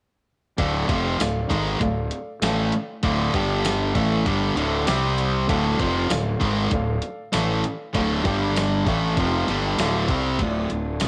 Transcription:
0.58 fingered electric bass D1, overdriven electric guitar D2 A2 D3, upright piano A4 D5 F5, kick, closed hi-hat
0.89 fingered electric bass F1, overdriven electric guitar F2 C3 F3, kick, closed hi-hat
1.19 fingered electric bass D1, overdriven electric guitar D2 A2, upright piano A4 D5 F5, snare, closed hi-hat, tambourine
1.49 fingered electric bass G#1, overdriven electric guitar G#2 D#3 G#3, kick, closed hi-hat
1.80 fingered electric bass D1, overdriven electric guitar D2 A2, upright piano A4 D5 F5, kick, closed hi-hat
2.11 closed hi-hat
2.41 fingered electric bass A1, overdriven electric guitar A2 E3 A3, upright piano A4 D5 F5, snare, closed hi-hat, tambourine
2.72 closed hi-hat
3.03 fingered electric bass D1, overdriven electric guitar D2 A2 D3, upright piano A4 D5 F5, kick, closed hi-hat
3.34 fingered electric bass G1, overdriven electric guitar G2 D3 G3, upright piano G4 D5 G5, kick, closed hi-hat
3.65 snare, closed hi-hat, tambourine
3.94 fingered electric bass A1, overdriven electric guitar A2 E3 A3, upright piano A4 D5 F5, kick, closed hi-hat
4.25 fingered electric bass G1, overdriven electric guitar G2 D3 G3, kick, closed hi-hat
4.55 fingered electric bass D1, overdriven electric guitar D2 A2 D3, closed hi-hat
4.86 fingered electric bass C2, overdriven electric guitar C3 G3 C4, upright piano G4 C5 G5, snare, closed hi-hat, tambourine
5.18 closed hi-hat
5.47 fingered electric bass D1, overdriven electric guitar D2 A2 D3, upright piano A4 D5 F5, kick, closed hi-hat
5.78 fingered electric bass F1, overdriven electric guitar F2 C3 F3, kick, closed hi-hat
6.09 fingered electric bass D1, overdriven electric guitar D2 A2, upright piano A4 D5 F5, snare, closed hi-hat, tambourine
6.40 fingered electric bass G#1, overdriven electric guitar G#2 D#3 G#3, kick, closed hi-hat
6.71 fingered electric bass D1, overdriven electric guitar D2 A2, upright piano A4 D5 F5, kick, closed hi-hat
7.02 closed hi-hat
7.32 fingered electric bass A1, overdriven electric guitar A2 E3 A3, upright piano A4 D5 F5, snare, closed hi-hat, tambourine
7.64 closed hi-hat
7.93 fingered electric bass D1, overdriven electric guitar D2 A2 D3, upright piano A4 D5 F5, kick, closed hi-hat
8.23 fingered electric bass G1, overdriven electric guitar G2 D3 G3, upright piano G4 D5 G5, kick, closed hi-hat
8.56 snare, closed hi-hat, tambourine
8.85 fingered electric bass A1, overdriven electric guitar A2 E3 A3, upright piano A4 D5 F5 G5, kick, closed hi-hat
9.05 upright piano A5
9.16 fingered electric bass F1, overdriven electric guitar F2 C3 F3, upright piano A5, kick, closed hi-hat
9.33 upright piano F5
9.48 fingered electric bass G1, overdriven electric guitar G2 D3 G3, closed hi-hat
9.67 upright piano G5
9.78 fingered electric bass D1, overdriven electric guitar D2 A2 D3, upright piano A4 D5 F5, snare, closed hi-hat, tambourine
10.08 fingered electric bass C2, overdriven electric guitar C3 G3 C4, upright piano D5, kick, closed hi-hat
10.38 fingered electric bass D1, overdriven electric guitar D2 A2 D3, steel-string acoustic guitar D3 A3 D4 F4, kick, closed hi-hat
10.70 fingered electric bass D1, overdriven electric guitar D2 A2, closed hi-hat
11.00 fingered electric bass C2, overdriven electric guitar C3 G3 C4, steel-string acoustic guitar D3 A3 D4 F4, snare, closed hi-hat, tambourine

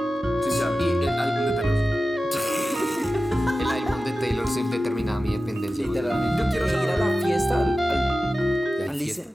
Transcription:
Already playing: marimba D#4, soprano saxophone C#5
0.23 upright bass A#1, marimba F4, soprano saxophone C#5
0.51 upright bass A#1, marimba C#4
0.79 upright bass F2, marimba F4
1.07 upright bass A#2, soprano saxophone F5
1.36 marimba G#4
1.49 upright bass A#1
1.62 upright bass G#1, marimba C#4, soprano saxophone D#5
1.92 marimba F4
2.18 soprano saxophone C#5
2.48 marimba D#4
2.74 marimba D#4, soprano saxophone A#4
3.03 upright bass G#1, marimba F4, soprano saxophone G#4
3.32 upright bass A#1, marimba C4
3.60 upright bass D#2, marimba D#4
3.88 upright bass A#2
4.16 marimba G4
4.30 upright bass A#2
4.44 upright bass A#2, marimba C4
4.72 marimba F4
4.99 upright bass C2
5.28 upright bass A#2, marimba D#4
5.56 marimba D#4
5.84 upright bass A#1, marimba F4
6.10 upright bass C2, marimba D#4, soprano saxophone F5
6.26 upright bass C2
6.41 upright bass C2
6.52 upright bass C2, soprano saxophone D#5
6.68 upright bass C3, marimba G4
6.96 upright bass G2, marimba F4
7.22 marimba G4, soprano saxophone G5
7.39 upright bass C2
7.53 marimba F4
7.66 upright bass D#2
7.78 soprano saxophone F5
7.94 upright bass C2
8.10 marimba D#4
8.23 upright bass C2
8.34 marimba F4, soprano saxophone D#5
8.65 marimba G4

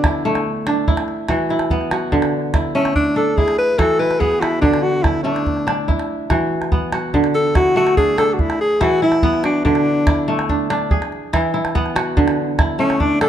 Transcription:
Already playing: kora D3 B3 F#4, alto saxophone D4
0.04 kora E4, calabash thump, calabash click
0.25 kora A3
0.35 calabash click
0.67 kora D4, calabash click
0.88 kora E4, calabash thump
0.97 calabash click
1.08 calabash click
1.29 kora E3 F#4, calabash thump, calabash click
1.49 kora E4, calabash click
1.59 calabash click
1.70 kora B3, calabash thump
1.81 calabash click
1.91 kora F#4, calabash click
2.12 kora D3, calabash thump
2.22 calabash click
2.54 kora E4, calabash thump, calabash click
2.75 kora A3, alto saxophone C#4
2.85 calabash click
2.96 alto saxophone D4, calabash thump
3.16 kora D4, alto saxophone A4
3.37 kora E4, alto saxophone G#4, calabash thump
3.48 calabash click
3.58 alto saxophone B4, calabash click
3.78 kora E3 F#4, alto saxophone A4, calabash thump, calabash click
3.99 kora E4, alto saxophone B4, calabash click
4.11 calabash click
4.19 kora B3, alto saxophone G#4, calabash thump
4.32 calabash click
4.41 alto saxophone E4, kora F#4, calabash click
4.61 kora D3, alto saxophone D4, calabash thump, calabash click
4.74 calabash click
4.82 alto saxophone F#4
5.03 alto saxophone E4, kora E4, calabash thump, calabash click
5.15 calabash click
5.23 kora A3, alto saxophone D4
5.36 calabash click
5.46 calabash thump, calabash click
5.57 calabash click
5.67 kora D4, calabash click
5.88 kora E4, calabash thump, calabash click
5.99 calabash click
6.30 kora E3 F#4, calabash thump, calabash click
6.62 calabash click
6.72 kora B3, calabash thump
6.92 kora F#4, calabash click
7.14 kora D3, calabash thump
7.24 calabash click
7.34 alto saxophone A4
7.55 kora E4, alto saxophone F#4, calabash thump, calabash click
7.76 kora A3, alto saxophone F#4
7.87 calabash click
7.97 kora D4, alto saxophone G#4, calabash thump
8.18 kora D4, alto saxophone A4, calabash click
8.33 alto saxophone F#4
8.39 alto saxophone E4, calabash thump
8.50 calabash click
8.60 alto saxophone G#4, calabash click
8.81 kora E3 E4, alto saxophone F#4, calabash thump, calabash click
9.02 kora E4, alto saxophone E4, calabash click
9.12 calabash click
9.23 kora B3, calabash thump
9.33 calabash click
9.43 alto saxophone D4, kora F#4, calabash click
9.65 kora D3, alto saxophone D4, calabash thump
9.75 calabash click
10.07 kora E4, calabash thump, calabash click
10.28 kora A3
10.39 calabash click
10.49 kora D4, calabash thump
10.70 kora D4, calabash click
10.91 kora G#4, calabash thump
11.02 calabash click
11.12 calabash click
11.33 kora E3 E4, calabash thump, calabash click
11.54 kora E4, calabash click
11.65 calabash click
11.75 kora B3, calabash thump
11.86 calabash click
11.96 kora F#4, calabash click
12.17 kora D3, calabash thump
12.28 calabash click
12.59 kora E4, calabash thump, calabash click
12.79 kora A3, alto saxophone C#4
12.90 calabash click
13.00 kora D4, alto saxophone D4, calabash thump
13.21 kora D4, alto saxophone A4, calabash click

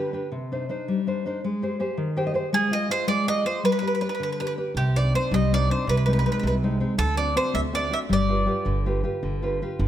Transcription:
Already playing: nylon-string guitar D3 D4 G4 B4
0.13 nylon-string guitar D4 G4 B4
0.32 nylon-string guitar C3
0.52 nylon-string guitar D4 D#4 C5
0.69 nylon-string guitar D4 D#4 C5
0.88 nylon-string guitar G3
1.07 nylon-string guitar D4 D#4 C5
1.26 nylon-string guitar D4 D#4 C5
1.44 nylon-string guitar G#3
1.62 nylon-string guitar G4 G#4 C5
1.80 nylon-string guitar G4 G#4 C5
1.97 nylon-string guitar D#3
2.17 nylon-string guitar G4 G#4 C5 G5
2.27 nylon-string guitar D#5
2.34 nylon-string guitar G4 G#4 C5
2.53 nylon-string guitar G#3, mandolin G#4
2.71 nylon-string guitar F4 G#4 D#5, mandolin D#5
2.90 nylon-string guitar F4 G#4 D#5, mandolin C5
3.07 nylon-string guitar G#3, mandolin D5
3.27 nylon-string guitar F4 G#4 D#5, mandolin D#5
3.45 nylon-string guitar F4 G#4 D#5, mandolin C5
3.63 nylon-string guitar G3, mandolin B4
3.72 mandolin B4
3.79 nylon-string guitar G4 B4, mandolin B4
3.83 nylon-string guitar D5
3.87 mandolin B4
3.95 mandolin B4
4.01 nylon-string guitar G4 B4 D5, mandolin B4
4.09 mandolin B4
4.15 mandolin B4
4.20 nylon-string guitar D3, mandolin B4
4.32 mandolin B4
4.40 nylon-string guitar G4 B4 D5, mandolin B4
4.47 mandolin B4
4.57 nylon-string guitar G4 B4 D5
4.75 upright bass C2, nylon-string guitar C3, mandolin G4
4.96 nylon-string guitar C4 D4 D#4, mandolin D5
5.14 nylon-string guitar C4 D4 D#4, mandolin C5
5.31 upright bass C2, nylon-string guitar G3, mandolin D#5
5.52 nylon-string guitar C4 D4 D#4, mandolin D5
5.70 nylon-string guitar C4 D4 D#4, mandolin C5
5.87 upright bass C2, nylon-string guitar C3, mandolin B4
5.97 mandolin B4
6.06 nylon-string guitar G#3 C4 D#4, mandolin B4
6.13 mandolin B4
6.19 mandolin B4
6.25 nylon-string guitar G#3 C4 D#4, mandolin B4
6.32 mandolin B4
6.39 upright bass C2, nylon-string guitar C3, mandolin B4
6.47 mandolin B4
6.63 nylon-string guitar G#3 C4 D#4
6.80 nylon-string guitar G#3 C4 D#4
6.98 upright bass D2, nylon-string guitar D3, mandolin A4
7.17 nylon-string guitar C4 D4 F#4, mandolin D5
7.36 nylon-string guitar C4 D4 F#4, mandolin C5
7.54 upright bass D2, nylon-string guitar A3, mandolin E5
7.73 nylon-string guitar C4 D4 F#4, mandolin D5
7.90 nylon-string guitar C4 D4 F#4, mandolin E5
8.09 upright bass G1, nylon-string guitar G3, mandolin D5
8.29 nylon-string guitar F4 G4 B4
8.46 nylon-string guitar F4 G4 B4
8.65 upright bass G1, nylon-string guitar D3
8.86 nylon-string guitar F4 G4 B4
9.04 nylon-string guitar F4 G4 B4
9.23 upright bass G1, nylon-string guitar D3
9.42 nylon-string guitar F4 G4 B4
9.62 nylon-string guitar F4 G4 B4
9.79 upright bass G1, nylon-string guitar D3

